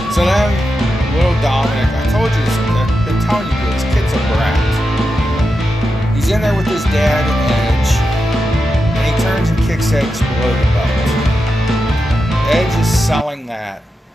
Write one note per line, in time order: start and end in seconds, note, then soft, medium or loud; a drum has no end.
0.00 0.35 A3 medium
0.00 0.35 C#4 medium
0.00 0.35 E4 medium
0.00 0.35 C#5 medium
0.16 0.36 G2 medium
0.16 0.36 G3 medium
0.16 0.37 D4 medium
0.16 0.37 G4 medium
0.16 kick medium
0.16 ride medium
0.37 0.76 C2 medium
0.37 0.78 C3 medium
0.37 0.79 G3 medium
0.37 0.79 C4 medium
0.37 0.79 C4 loud
0.37 0.78 G4 medium
0.37 0.78 C5 medium
0.37 kick medium
0.37 ride medium
0.58 ride medium
0.78 0.99 A1 medium
0.78 0.99 A2 medium
0.78 0.99 E3 loud
0.78 1.00 A3 medium
0.78 0.93 A#3 medium
0.78 0.93 D4 medium
0.78 0.93 F4 medium
0.78 0.93 D5 medium
0.78 snare loud
0.78 ride loud
0.93 3.49 A3 medium
0.93 3.48 C#4 medium
0.93 3.48 E4 medium
0.93 3.48 C#5 medium
0.99 1.20 C2 loud
0.99 1.20 C3 medium
0.99 1.20 G3 medium
0.99 1.21 C4 medium
0.99 kick loud
0.99 ride medium
1.20 1.80 A1 medium
1.20 1.83 A2 medium
1.20 1.83 E3 medium
1.20 1.83 A3 medium
1.20 kick loud
1.20 ride loud
1.42 ride medium
1.63 2.44 G5 loud
1.63 snare loud
1.63 ride medium
1.83 2.03 D2 loud
1.83 2.04 D3 medium
1.83 2.04 A3 medium
1.83 2.04 D4 medium
1.83 kick loud
1.83 ride medium
2.04 2.24 A1 medium
2.04 2.21 A2 medium
2.04 2.21 E3 medium
2.04 kick medium
2.04 ride medium
2.25 2.65 A1 medium
2.25 2.65 A2 medium
2.25 2.65 E3 medium
2.25 2.67 A3 loud
2.25 ride medium
2.46 2.68 E5 medium
2.46 snare loud
2.46 ride medium
2.66 2.87 A1 medium
2.66 2.84 A2 medium
2.66 2.84 E3 medium
2.66 2.88 C5 medium
2.66 ride medium
2.88 3.08 A1 medium
2.88 3.05 A2 medium
2.88 3.05 E3 medium
2.88 3.70 E5 loud
2.88 kick medium
2.88 ride medium
3.08 3.29 A1 medium
3.08 3.25 A2 medium
3.08 3.25 E3 medium
3.08 ride medium
3.30 snare loud
3.30 ride medium
3.49 3.90 C2 medium
3.49 3.92 C3 medium
3.49 3.92 G3 medium
3.49 3.91 C4 medium
3.49 3.92 C4 medium
3.49 3.91 G4 medium
3.49 3.92 C5 medium
3.49 kick medium
3.49 ride medium
3.72 ride loud
3.91 4.12 A1 loud
3.91 4.13 A2 medium
3.91 4.13 E3 medium
3.91 7.03 A3 medium
3.91 4.13 A3 medium
3.91 7.03 C#4 medium
3.91 7.02 E4 medium
3.91 7.03 C#5 medium
3.91 kick loud
3.91 ride medium
4.13 4.33 C2 medium
4.13 4.33 C3 medium
4.13 4.34 G3 medium
4.13 4.34 C4 medium
4.13 4.35 E5 medium
4.13 snare loud
4.13 ride medium
4.18 4.36 G5 medium
4.33 4.54 D2 medium
4.33 4.54 D3 medium
4.33 4.54 A3 medium
4.33 4.55 D4 medium
4.33 4.55 E5 medium
4.33 4.55 G5 medium
4.33 kick loud
4.33 ride medium
4.54 5.14 A1 medium
4.54 5.17 A2 medium
4.54 5.17 E3 loud
4.54 5.17 A3 loud
4.54 4.75 E5 medium
4.54 4.76 G5 medium
4.54 kick loud
4.54 ride medium
4.76 4.96 G4 medium
4.76 4.97 E5 medium
4.76 ride medium
4.97 5.17 G4 medium
4.97 5.17 E5 medium
4.97 snare loud
4.97 ride medium
5.17 5.38 D2 medium
5.17 5.38 D3 medium
5.17 5.38 A3 medium
5.17 5.38 D4 medium
5.17 5.38 G4 medium
5.17 5.39 E5 medium
5.17 kick loud
5.17 ride medium
5.39 5.58 A1 medium
5.39 5.56 A2 medium
5.39 5.56 E3 medium
5.39 5.60 E5 medium
5.39 kick medium
5.39 ride medium
5.59 5.98 A1 medium
5.59 6.00 A2 medium
5.59 6.01 E3 loud
5.59 6.01 A3 loud
5.59 ride medium
5.81 snare loud
5.81 ride medium
6.01 6.21 A1 medium
6.01 6.18 A2 medium
6.01 6.19 E3 medium
6.01 ride medium
6.22 6.42 A1 medium
6.22 6.39 A2 medium
6.22 6.40 E3 medium
6.22 kick medium
6.22 ride medium
6.43 6.63 A1 medium
6.43 6.60 A2 medium
6.43 6.60 E3 medium
6.43 6.65 A5 medium
6.43 ride medium
6.65 6.86 E5 medium
6.65 snare loud
6.65 ride medium
6.85 7.05 G2 medium
6.85 7.05 G3 medium
6.85 7.06 D4 medium
6.85 7.06 G4 medium
6.85 7.07 G5 medium
6.85 kick medium
6.85 ride medium
7.04 7.45 C2 medium
7.04 7.47 C3 medium
7.04 7.48 G3 loud
7.04 7.47 C4 medium
7.04 7.48 C4 loud
7.04 7.47 G4 medium
7.04 7.47 C5 medium
7.04 kick loud
7.04 ride medium
7.10 7.29 E5 medium
7.28 7.49 D5 medium
7.28 ride medium
7.47 7.67 A1 medium
7.47 7.68 A2 medium
7.47 7.69 E3 medium
7.47 7.69 A3 loud
7.47 7.62 A#3 medium
7.47 7.62 D4 medium
7.47 7.61 F4 medium
7.47 7.70 G4 medium
7.47 7.62 D5 medium
7.47 snare loud
7.47 ride loud
7.61 10.18 A3 medium
7.61 10.18 C#4 medium
7.61 10.18 E4 medium
7.61 10.18 C#5 medium
7.68 7.89 C2 medium
7.68 7.89 C3 medium
7.68 7.89 G3 loud
7.68 7.90 C4 loud
7.68 7.91 A4 medium
7.68 kick loud
7.68 ride medium
7.89 8.49 A1 loud
7.89 8.51 A2 medium
7.89 8.52 E3 medium
7.89 8.51 A3 loud
7.89 8.11 G4 medium
7.89 kick loud
7.89 ride loud
8.12 8.33 E4 medium
8.12 ride medium
8.32 9.14 E4 loud
8.32 snare loud
8.32 ride medium
8.52 8.73 D2 medium
8.52 8.73 D3 medium
8.52 8.73 A3 medium
8.52 8.73 D4 medium
8.52 kick medium
8.52 ride medium
8.73 8.93 A1 medium
8.73 8.91 A2 medium
8.73 8.91 E3 medium
8.73 kick medium
8.73 ride medium
8.94 9.34 A1 medium
8.94 9.35 A2 medium
8.94 9.35 E3 loud
8.94 9.37 A3 loud
8.94 ride medium
9.17 snare loud
9.17 ride medium
9.36 9.57 A1 medium
9.36 9.54 A2 medium
9.36 9.54 E3 medium
9.36 ride medium
9.58 9.78 A1 medium
9.58 9.75 A2 medium
9.58 9.75 E3 medium
9.58 kick medium
9.58 ride medium
9.78 9.98 A1 medium
9.78 9.96 A2 medium
9.78 9.96 E3 medium
9.78 ride medium
10.01 snare loud
10.01 ride medium
10.20 10.60 C2 medium
10.20 10.62 C3 medium
10.20 10.63 G3 medium
10.20 10.62 C4 medium
10.20 10.63 C4 medium
10.20 10.62 G4 medium
10.20 10.62 C5 medium
10.20 kick loud
10.20 ride medium
10.42 ride medium
10.61 10.83 A1 medium
10.61 10.83 A2 medium
10.61 10.84 E3 medium
10.61 13.22 A3 medium
10.61 10.84 A3 loud
10.61 13.22 C#4 medium
10.61 13.22 E4 medium
10.61 13.22 C#5 medium
10.61 kick loud
10.61 ride medium
10.83 11.04 C2 loud
10.83 11.03 C3 medium
10.83 11.04 G3 loud
10.83 11.04 C4 medium
10.83 snare medium
10.96 snare medium
11.04 11.24 D2 medium
11.04 11.24 D3 medium
11.04 11.25 A3 medium
11.04 11.25 D4 loud
11.04 snare medium
11.17 snare medium
11.24 11.85 A1 loud
11.24 11.88 A2 medium
11.24 11.88 E3 medium
11.24 11.88 A3 medium
11.24 kick loud
11.24 ride loud
11.46 11.68 A5 medium
11.46 ride medium
11.67 11.90 E5 medium
11.67 snare loud
11.67 ride loud
11.88 12.09 D2 loud
11.88 12.09 D3 medium
11.88 12.09 A3 medium
11.88 12.10 D4 medium
11.88 12.11 G5 medium
11.88 kick loud
11.88 ride medium
12.10 12.29 A1 medium
12.10 12.27 A2 medium
12.10 12.27 E3 medium
12.10 12.32 E5 medium
12.10 kick medium
12.10 ride medium
12.30 12.70 A1 medium
12.30 12.71 A2 medium
12.30 12.71 E3 medium
12.30 12.73 A3 loud
12.30 12.52 C5 medium
12.30 ride medium
12.52 12.73 G4 medium
12.52 snare loud
12.52 ride loud
12.71 12.92 A1 medium
12.71 12.90 A2 medium
12.71 12.90 E3 medium
12.71 12.95 A4 medium
12.71 ride medium
12.93 13.13 A1 medium
12.93 13.11 A2 medium
12.93 13.11 E3 medium
12.93 13.16 G4 medium
12.93 kick medium
12.93 ride medium
13.14 13.22 A1 medium
13.14 13.22 A2 medium
13.14 13.22 E3 medium
13.14 13.22 E4 medium
13.14 ride medium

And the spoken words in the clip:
So then, little Dominic, I told you this, I've been telling you people, this kid's a brat. He's in there with his dad and Edge, and he turns and kicks Edge below the belt. Edge is selling that.